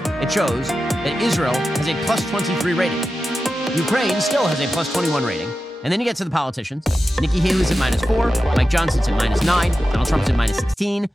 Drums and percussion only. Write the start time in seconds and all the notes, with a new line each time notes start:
0.05 kick, closed hi-hat
0.37 closed hi-hat
0.48 kick, closed hi-hat
0.69 closed hi-hat
0.90 kick, closed hi-hat
1.33 kick, closed hi-hat
1.54 open hi-hat
1.65 closed hi-hat
1.75 kick, closed hi-hat
2.07 closed hi-hat
2.18 kick, closed hi-hat
2.39 closed hi-hat
2.60 kick, closed hi-hat
3.03 kick, closed hi-hat
3.24 open hi-hat
3.35 closed hi-hat
3.46 kick, closed hi-hat
3.67 kick
3.78 closed hi-hat
3.88 kick, closed hi-hat
4.09 kick, closed hi-hat
4.31 kick, closed hi-hat
4.52 kick
4.73 kick, closed hi-hat
4.95 kick, open hi-hat
5.05 closed hi-hat
6.86 kick, crash
7.07 closed hi-hat
7.18 kick, cross-stick
7.50 cross-stick, snare, closed hi-hat
7.71 snare
7.92 kick, closed hi-hat
8.03 cross-stick, closed hi-hat
8.35 open hi-hat
8.56 kick
8.78 closed hi-hat
8.88 kick, cross-stick
9.20 cross-stick, closed hi-hat
9.41 snare
9.63 kick, closed hi-hat
9.73 closed hi-hat
9.95 kick
10.05 open hi-hat
10.26 kick
10.48 closed hi-hat
10.58 kick, cross-stick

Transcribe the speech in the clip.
it shows that Israel has a plus 23 rating. Ukraine still has a plus 21 rating. And then you get to the politicians. Nikki Haley's at minus four. Mike Johnson's at minus nine. Donald Trump's at minus 16.